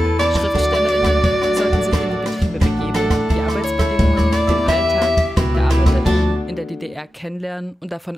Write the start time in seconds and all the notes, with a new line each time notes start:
Already playing: E2 E4 A4
0.03 B4 C#5 A5
0.18 E3 B3 C#4 A4 B4 C#5 D5 A5, cross-stick, ride
0.34 B4 C#5 A5, kick, cross-stick, ride
0.53 D2 D3 F#3 A3 D4 F#4 A4 D5 F#5, kick, ride
0.71 A4 D5 F#5, cross-stick
0.87 muted cavaquinho stroke, ride
1.02 D2 F#3 A3 D4 A4 D5 F#5, kick, cross-stick, ride
1.23 A1 A2, kick, ride
1.41 F#3 A3 D4 A4 D5 F#5, cross-stick
1.56 D4 A4 D5 F#5, cross-stick, ride
1.70 A1 F#3 A3 D4 A4 D5 F#5, kick, ride
1.92 D3 D4 F#4 A4 D5 F#5, kick, cross-stick, ride
2.10 A4 D5 F#5
2.25 F#3 A3 D4, muted cavaquinho stroke, cross-stick, ride
2.39 D2, kick, ride
2.60 A1 A2 D4 A4 D5 F#5, kick, cross-stick, ride
2.79 F#3 A3 D4 A4 D5 F#5
2.94 D4 A4 D5 F#5, cross-stick, ride
3.10 E3 A3 D4 A4 D5 F#5, kick, cross-stick, ride
3.29 D2 D3 D4 E4 A4 D5 E5, kick, ride
3.47 A4 D5 E5, cross-stick
3.63 C#5, muted cavaquinho stroke, ride
3.79 A4 E5, kick, cross-stick, ride
3.99 D2 A2 E3 A3 D4, kick, ride
4.16 D#2 A4 D5 E5, cross-stick
4.31 D4 A4 D5 E5, cross-stick, ride
4.47 B3 E4 G4 A4 D5 E5, kick, ride
4.67 E2 E3 E4 G4 B4 E5, kick, cross-stick, ride
4.85 G4 B4 E5
5.01 B3 E4 G4, muted cavaquinho stroke, cross-stick, ride
5.17 kick, ride
5.36 C#2 B2 E4 F#4 G4 B4 E5, kick, cross-stick, ride
5.55 B3 E4 G4 B4 E5
5.70 E4 G4 B4 E5, cross-stick, ride
5.86 A3 D4 F#4 G4 B4 E5, kick, cross-stick, ride
6.04 D2 D3 A3 D4 F#4 A4 D5 F#5 A5, kick, crash